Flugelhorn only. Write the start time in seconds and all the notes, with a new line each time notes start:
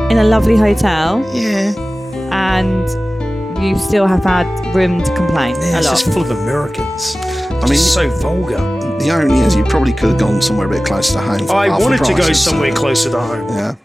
0.00 D5
0.33 C5
0.69 B4
0.76 C5
0.82 B4
0.98 D5
1.04 C5
2.15 G4
2.50 B4
3.22 A4
3.58 G4
4.65 A4
5.01 C5
5.71 B4
6.08 A4
7.16 F#4
7.52 B4
8.23 A4
8.40 B4
8.77 D5
9.49 C5
9.67 G4
10.02 B4
10.75 C5
11.11 B4
12.18 G4
12.53 B4
13.26 A4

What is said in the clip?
in a lovely hotel, Yeah. and you still have had room to complain Yeah, a it's lot. just full of Americans. I I mean- mean, so vulgar. The irony is, you probably could have gone somewhere a bit closer to home. For I half the wanted to go price, so- somewhere closer to home. Yeah.